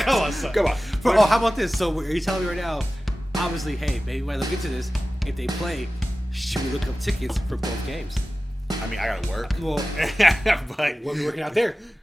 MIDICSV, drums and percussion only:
0, 0, Header, 1, 2, 480
1, 0, Start_track
1, 0, Key_signature, 6, "major"
1, 0, Tempo, 535714
1, 1556, Time_signature, 4, 2, 24, 8
1, 9573, End_track
2, 0, Start_track
2, 0, Title_t, "Drums"
2, 116, Note_on_c, 9, 38, 127
2, 117, Note_on_c, 9, 54, 61
2, 121, Note_on_c, 9, 42, 73
2, 206, Note_off_c, 9, 38, 0
2, 206, Note_off_c, 9, 54, 0
2, 210, Note_off_c, 9, 42, 0
2, 595, Note_on_c, 9, 36, 90
2, 595, Note_on_c, 9, 42, 74
2, 685, Note_off_c, 9, 36, 0
2, 685, Note_off_c, 9, 42, 0
2, 836, Note_on_c, 9, 36, 92
2, 926, Note_off_c, 9, 36, 0
2, 1078, Note_on_c, 9, 38, 101
2, 1079, Note_on_c, 9, 54, 60
2, 1080, Note_on_c, 9, 42, 62
2, 1167, Note_off_c, 9, 38, 0
2, 1168, Note_off_c, 9, 54, 0
2, 1169, Note_off_c, 9, 42, 0
2, 1555, Note_on_c, 9, 42, 72
2, 1556, Note_on_c, 9, 36, 104
2, 1645, Note_off_c, 9, 42, 0
2, 1646, Note_off_c, 9, 36, 0
2, 2040, Note_on_c, 9, 38, 123
2, 2040, Note_on_c, 9, 54, 69
2, 2044, Note_on_c, 9, 42, 70
2, 2129, Note_off_c, 9, 38, 0
2, 2130, Note_off_c, 9, 54, 0
2, 2134, Note_off_c, 9, 42, 0
2, 2516, Note_on_c, 9, 36, 80
2, 2518, Note_on_c, 9, 42, 72
2, 2605, Note_off_c, 9, 36, 0
2, 2607, Note_off_c, 9, 42, 0
2, 2757, Note_on_c, 9, 36, 94
2, 2846, Note_off_c, 9, 36, 0
2, 2999, Note_on_c, 9, 38, 106
2, 3000, Note_on_c, 9, 42, 64
2, 3000, Note_on_c, 9, 54, 56
2, 3088, Note_off_c, 9, 38, 0
2, 3089, Note_off_c, 9, 54, 0
2, 3090, Note_off_c, 9, 42, 0
2, 3475, Note_on_c, 9, 42, 82
2, 3477, Note_on_c, 9, 36, 114
2, 3565, Note_off_c, 9, 42, 0
2, 3567, Note_off_c, 9, 36, 0
2, 3958, Note_on_c, 9, 38, 115
2, 3958, Note_on_c, 9, 54, 69
2, 3962, Note_on_c, 9, 42, 74
2, 4047, Note_off_c, 9, 38, 0
2, 4048, Note_off_c, 9, 54, 0
2, 4051, Note_off_c, 9, 42, 0
2, 4436, Note_on_c, 9, 36, 88
2, 4436, Note_on_c, 9, 42, 70
2, 4525, Note_off_c, 9, 42, 0
2, 4526, Note_off_c, 9, 36, 0
2, 4676, Note_on_c, 9, 36, 92
2, 4766, Note_off_c, 9, 36, 0
2, 4916, Note_on_c, 9, 38, 113
2, 4917, Note_on_c, 9, 42, 68
2, 4917, Note_on_c, 9, 54, 64
2, 5005, Note_off_c, 9, 38, 0
2, 5006, Note_off_c, 9, 54, 0
2, 5007, Note_off_c, 9, 42, 0
2, 5395, Note_on_c, 9, 42, 76
2, 5396, Note_on_c, 9, 36, 98
2, 5485, Note_off_c, 9, 42, 0
2, 5486, Note_off_c, 9, 36, 0
2, 5877, Note_on_c, 9, 38, 122
2, 5877, Note_on_c, 9, 54, 65
2, 5881, Note_on_c, 9, 42, 75
2, 5967, Note_off_c, 9, 38, 0
2, 5967, Note_off_c, 9, 54, 0
2, 5971, Note_off_c, 9, 42, 0
2, 6114, Note_on_c, 9, 36, 94
2, 6203, Note_off_c, 9, 36, 0
2, 6355, Note_on_c, 9, 36, 91
2, 6358, Note_on_c, 9, 42, 76
2, 6445, Note_off_c, 9, 36, 0
2, 6448, Note_off_c, 9, 42, 0
2, 6597, Note_on_c, 9, 36, 91
2, 6686, Note_off_c, 9, 36, 0
2, 6839, Note_on_c, 9, 38, 105
2, 6840, Note_on_c, 9, 54, 54
2, 6841, Note_on_c, 9, 42, 69
2, 6929, Note_off_c, 9, 38, 0
2, 6930, Note_off_c, 9, 54, 0
2, 6931, Note_off_c, 9, 42, 0
2, 7316, Note_on_c, 9, 42, 66
2, 7317, Note_on_c, 9, 36, 99
2, 7406, Note_off_c, 9, 36, 0
2, 7406, Note_off_c, 9, 42, 0
2, 7797, Note_on_c, 9, 38, 127
2, 7797, Note_on_c, 9, 54, 60
2, 7801, Note_on_c, 9, 42, 64
2, 7887, Note_off_c, 9, 38, 0
2, 7887, Note_off_c, 9, 54, 0
2, 7891, Note_off_c, 9, 42, 0
2, 8274, Note_on_c, 9, 42, 78
2, 8276, Note_on_c, 9, 36, 83
2, 8364, Note_off_c, 9, 42, 0
2, 8365, Note_off_c, 9, 36, 0
2, 8517, Note_on_c, 9, 36, 96
2, 8607, Note_off_c, 9, 36, 0
2, 8756, Note_on_c, 9, 38, 120
2, 8757, Note_on_c, 9, 54, 53
2, 8758, Note_on_c, 9, 42, 65
2, 8846, Note_off_c, 9, 38, 0
2, 8847, Note_off_c, 9, 42, 0
2, 8847, Note_off_c, 9, 54, 0
2, 9235, Note_on_c, 9, 42, 67
2, 9237, Note_on_c, 9, 36, 109
2, 9324, Note_off_c, 9, 42, 0
2, 9327, Note_off_c, 9, 36, 0
2, 9573, End_track
0, 0, End_of_file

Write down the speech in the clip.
come on, son. come on. For- oh, how about this? So are you telling me right now? Obviously, hey, maybe we might look into this. If they play, should we look up tickets for both games? I mean, I gotta work. Well, but what we working out there?